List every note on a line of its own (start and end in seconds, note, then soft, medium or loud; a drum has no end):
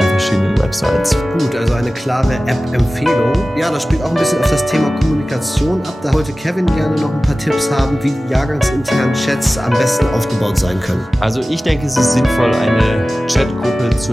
0.00 0.12 F#2 soft
0.00 2.21 F#2 medium
0.00 0.12 C#3 soft
0.00 2.21 F#3 medium
0.00 0.12 A3 soft
0.00 2.21 A3 medium
0.00 2.19 C#4 soft
0.00 0.02 F#4 medium
0.00 0.81 F#4 medium
0.00 2.21 C#5 medium
0.00 2.25 C#5 medium
0.00 closed hi-hat medium
0.29 closed hi-hat soft
0.56 kick medium
0.56 closed hi-hat medium
0.84 1.11 D4 medium
0.84 1.13 B4 medium
0.84 closed hi-hat soft
1.11 1.92 C#4 soft
1.11 1.91 A4 medium
1.11 kick medium
1.11 closed hi-hat medium
1.40 closed hi-hat medium
1.68 kick medium
1.68 closed hi-hat medium
1.83 closed hi-hat soft
1.96 closed hi-hat medium
2.23 2.61 E2 soft
2.23 4.44 E2 medium
2.23 2.62 B2 soft
2.23 4.44 E3 medium
2.23 4.44 G#3 medium
2.23 2.62 G#3 soft
2.23 4.43 B3 medium
2.23 4.44 B4 medium
2.23 kick medium
2.23 closed hi-hat medium
2.52 closed hi-hat soft
2.67 closed hi-hat soft
2.79 kick medium
2.79 closed hi-hat medium
3.06 4.15 D4 medium
3.06 4.21 B4 medium
3.06 closed hi-hat medium
3.35 kick medium
3.35 closed hi-hat medium
3.62 closed hi-hat medium
3.90 kick medium
3.90 closed hi-hat medium
4.06 closed hi-hat soft
4.16 4.45 F#4 medium
4.16 4.41 D5 medium
4.16 closed hi-hat soft
4.43 6.66 F#2 medium
4.43 6.66 A3 medium
4.43 6.66 D4 medium
4.43 4.72 F#4 medium
4.43 8.59 A4 medium
4.43 4.69 D5 medium
4.43 kick medium
4.43 closed hi-hat medium
4.47 6.67 F#3 medium
4.71 5.53 F#2 soft
4.71 5.53 F#3 soft
4.71 5.53 A3 soft
4.71 6.37 F#4 medium
4.71 6.35 D5 medium
4.71 closed hi-hat medium
5.01 kick medium
5.01 closed hi-hat medium
5.29 closed hi-hat medium
5.57 kick medium
5.57 closed hi-hat medium
5.84 closed hi-hat medium
6.13 kick loud
6.13 closed hi-hat medium
6.28 closed hi-hat soft
6.41 closed hi-hat soft
6.66 8.58 A2 soft
6.66 8.61 A2 medium
6.66 8.58 E3 soft
6.66 8.61 E3 medium
6.66 8.61 B3 medium
6.66 7.51 C#4 soft
6.66 11.09 C#4 medium
6.66 kick medium
6.66 closed hi-hat medium
6.97 closed hi-hat medium
7.24 kick medium
7.24 closed hi-hat medium
7.50 8.59 C#4 medium
7.50 8.66 A4 medium
7.50 closed hi-hat medium
7.79 kick medium
7.79 closed hi-hat medium
8.07 closed hi-hat medium
8.35 kick medium
8.35 closed hi-hat medium
8.61 11.10 F#2 medium
8.61 11.10 F#3 medium
8.61 11.10 A3 medium
8.61 8.69 F#4 medium
8.61 8.67 C#5 medium
8.61 11.11 C#5 medium
8.61 kick medium
8.61 closed hi-hat medium
8.88 9.29 F#2 soft
8.88 9.29 C#3 soft
8.88 9.30 A3 soft
8.88 9.65 F#4 medium
8.88 9.65 C#5 medium
8.88 closed hi-hat medium
9.19 closed hi-hat soft
9.46 kick medium
9.46 closed hi-hat medium
9.67 9.74 C#5 medium
9.71 10.00 D4 medium
9.71 9.99 B4 medium
9.71 closed hi-hat medium
10.00 10.82 C#4 medium
10.00 10.80 A4 medium
10.00 kick medium
10.00 closed hi-hat medium
10.30 closed hi-hat medium
10.58 kick loud
10.58 closed hi-hat medium
10.86 closed hi-hat medium
11.13 13.34 E2 medium
11.13 13.33 E3 medium
11.13 13.33 G#3 soft
11.13 13.33 B3 medium
11.13 13.34 B4 medium
11.13 kick medium
11.13 closed hi-hat medium
11.42 closed hi-hat medium
11.57 closed hi-hat soft
11.69 kick medium
11.69 closed hi-hat medium
11.96 13.32 E2 soft
11.96 13.32 B2 soft
11.96 13.32 G#3 medium
11.96 12.23 D4 medium
11.96 12.25 B4 medium
11.96 closed hi-hat medium
12.25 12.40 E4 medium
12.25 12.41 C#5 medium
12.25 kick medium
12.25 closed hi-hat medium
12.40 12.67 F#4 medium
12.40 12.69 D5 medium
12.53 closed hi-hat medium
12.67 12.75 E4 medium
12.67 12.72 C#5 medium
12.79 13.32 E4 medium
12.79 13.37 B4 medium
12.79 kick medium
12.79 closed hi-hat medium
13.09 closed hi-hat medium
13.35 14.12 F#2 medium
13.35 14.12 F#2 soft
13.35 14.12 F#3 soft
13.35 14.12 A3 medium
13.35 14.12 A3 soft
13.35 14.12 D4 soft
13.35 13.43 D4 medium
13.35 13.42 A4 medium
13.35 14.12 A4 medium
13.35 kick medium
13.35 closed hi-hat medium
13.63 14.12 F#4 medium
13.63 14.12 D5 medium
13.63 closed hi-hat medium
13.79 closed hi-hat soft
13.91 kick medium
13.91 closed hi-hat medium